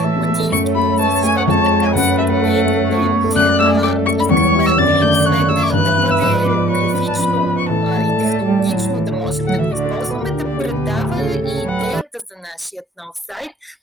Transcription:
Already playing: A2 E3 A3 B4 C#5 A5
0.03 A3 E5
0.16 B3
0.28 A3
0.40 A4
0.51 F#2 A3 A4 C#6
0.64 C#5
0.75 A3 B5
0.88 C#5
0.99 A3 B4 C#5 A5
1.12 C#5
1.23 A3 G#5
1.35 C#5 F#5
1.47 F2 G#3 A5
1.60 C#5
1.72 G#3
1.84 C#5 G#5
1.94 F#2 A3 B4 F#5
2.08 C#5
2.18 A3 E5
2.30 C#5 F#5
2.42 A4 B4
2.54 C#5
2.65 A3
2.77 C#5
2.88 A3 C#5
3.02 B3
3.12 A3
3.24 A4
3.35 F#2 A3 D5 F#6
3.48 D5
3.60 A3 E6
3.72 D5
3.83 A4 C#5 D6
3.95 D5
4.06 A3 C#6
4.19 D5 B5
4.29 E2 G3 C#5 C#6
4.43 C#5
4.55 G3
4.66 C#5 E6
4.77 F#2 D3 D5 A6
4.90 D5
5.02 A3 G6
5.14 D5
5.25 C#5 F#6
5.38 D5
5.49 A3 E6
5.61 D5 D6
5.73 G2 E3 B4 F#6
5.85 E5
5.98 B3
6.10 E5 E6
6.21 G#2 F3 E6
6.33 D5
6.45 B3 D6
6.57 D5
6.69 B4 C#5 C#6
6.81 D5
6.94 B3 B5
7.07 D5 A5
7.18 F3 B3 B5
7.32 C#4
7.43 B3
7.56 B4 C#6
7.69 A2 E3 A4 A5
7.82 D5
7.96 A3
8.09 D5
8.20 A3 C#5
8.34 D5
8.45 G3 A3
8.60 D5
8.71 A2 F#3
8.86 C#5
8.96 E3 A3
9.10 D3 C#5
9.22 D2 A4
9.36 A2
9.47 F#3 A3 F#5
9.59 E3 F#4 E5
9.71 D3 F#4 D5
9.85 A4
9.98 F#5
10.09 B2 B4 D6
10.20 D2 A#2 G4 A#4
10.33 D3
10.45 D3 A#3 D5
10.57 C#3 G4 C#5
10.69 D2 B2 G4 B4
10.83 A2
10.94 A2 A3 A4
11.07 B2 G4 B4
11.18 C#3 A4 C#5
11.32 G4
11.43 C#3 C#5 G5
11.56 A5
11.67 F#3 B4 F#5 G5
11.80 A4
11.92 E3 G4 E5

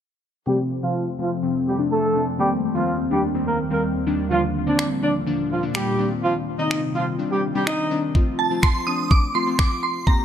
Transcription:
0.47 F2 C3 F3 G3 A3 C4 G4
0.83 C3 F3 A3 C4 F4
1.19 C3 F3 A3 C4 F4
1.43 C3 F3 A3 C4
1.67 G3 G4
1.79 C3 F3 A3 D4
1.91 A3 A4
2.15 C3 F3 A3 D4
2.39 D#2 D#3 G3 A#3 C4 G4
2.75 D#3 F3 G3 A#3 C4 F4
3.11 D#3 G3 A#3 D4 G4
3.34 D#3 G3 A#3 C4
3.47 A#3 A#4
3.70 D#3 G3 A#3 C4 A#4
4.07 D#3 G3 A#3 D4
4.31 A#2 D3 F3 A#3 D4 F4
4.67 D3 F3 A#3 C4 D4 D5
4.79 finger snap
5.02 D3 F3 A#3 D4 D5
5.27 D3 F3 A#3 D4
5.51 F3 F4
5.63 D3 F3 A#3 D4
5.75 G3 G4, finger snap
5.99 C3 D#3 G3 C4 D4
6.23 F3 F4
6.59 D#3 G3 C4 D#4 D#5
6.71 finger snap
6.95 D#3 F3 G3 C4 F4
7.19 D#3 G3 C4 D4
7.31 G3 G4
7.55 D#3 G3 C4 D4 G4
7.67 D#4 D#5, finger snap
7.91 D#3 G3 C4 D4
8.15 F3 A3 C4 F4, kick
8.39 A5
8.51 F3 A3 C4 F4
8.63 C6, finger snap, kick
8.87 F3 A3 C4 D4 D#6
9.11 D6, kick
9.35 F3 A3 C4 F4 C6
9.47 F3 A3 C4 F4
9.59 D6, finger snap, kick
9.83 C6
10.07 A#3 C4 D#4 G4 A#5, kick

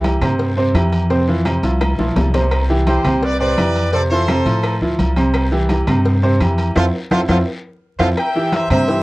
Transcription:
Already playing: C2
0.04 E3 E4 G4, cowbell, high conga, low agogo, short guiro
0.21 G2 C3 C4 C5, cowbell, high conga, low conga, low agogo, short guiro, claves
0.39 cowbell, high conga, long guiro
0.57 C3 C4 C5, high conga
0.74 F2 E3 E4 G4, cowbell, high conga, low agogo, short guiro, claves
0.92 cowbell, low agogo, short guiro
1.10 C3 C4 C5, cowbell, high conga, long guiro
1.27 E3 E4 F4, high conga
1.45 C3 C4 C5, cowbell, high conga, low agogo, short guiro, claves
1.63 C2 F3 E4 F4, cowbell, high conga, low agogo, short guiro
1.81 cowbell, high bongo, high conga, low agogo, long guiro, claves
1.98 B1 F3 E4 F4, high bongo, high conga
2.16 C2, cowbell, low bongo, high conga, low timbale, low agogo, short guiro
2.34 C3 C4 C5, low bongo, high conga, low agogo, short guiro
2.51 cowbell, high conga, low agogo, long guiro, claves
2.69 E3 E4 G4, high conga
2.87 E3 E4 G4 C5, cowbell, high conga, low agogo, short guiro
3.04 C2 C3 C4 C5, cowbell, high conga, low conga, low agogo, short guiro, claves
3.22 B4 D5, cowbell, high conga, long guiro
3.40 C3 C4 B4 C5 D5, high conga
3.57 F2 E3 E4 G4, cowbell, high conga, low agogo, short guiro, claves
3.75 cowbell, high conga, low agogo, short guiro
3.93 C3 C4 A4 C5 D5, cowbell, high conga, long guiro
4.11 E3 E4 F4 A4 C5, high conga
4.28 C3 C4 C5, cowbell, high conga, low agogo, short guiro, claves
4.46 A2 F3 E4 F4, cowbell, high conga, low agogo, short guiro
4.63 cowbell, high conga, low agogo, long guiro, claves
4.81 D2 F3 E4 F4, high conga
4.99 C2, cowbell, high conga, low agogo, short guiro
5.16 C3 C4 C5, high conga, low agogo, short guiro
5.34 cowbell, high conga, low agogo, long guiro, claves
5.52 E3 E4 G4, high conga
5.69 E3 E4 G4, cowbell, high conga, low agogo, short guiro
5.87 G2 C3 C4 C5, cowbell, high conga, low conga, low agogo, short guiro, claves
6.05 cowbell, high conga, long guiro
6.23 C3 C4 C5, high conga
6.40 F2 E3 E4 G4, cowbell, high conga, low agogo, short guiro, claves
6.58 cowbell, high conga, low agogo, short guiro
6.75 F2 C4 E4 F4 A4 C5, cowbell, high conga, high timbale, long guiro, claves
7.11 F2 C4 E4 F4 A4 C5, cowbell, high conga, high timbale, long guiro, claves
7.29 F2 C4 E4 F4 A4 C5, cowbell, high conga, high timbale, long guiro, claves
7.99 F2 C4 E4 F4 A4 C5, cowbell, high conga, high timbale, long guiro, claves
8.17 E5 G5, cowbell, high conga, low agogo, long guiro, claves
8.35 E3 E4 G4, high conga
8.52 C5 E5, cowbell, high conga, low agogo, short guiro
8.69 G2 C3 C4 C5 E5, cowbell, high conga, low conga, low agogo, short guiro, claves
8.88 E3 E4 G4, cowbell, high conga, long guiro

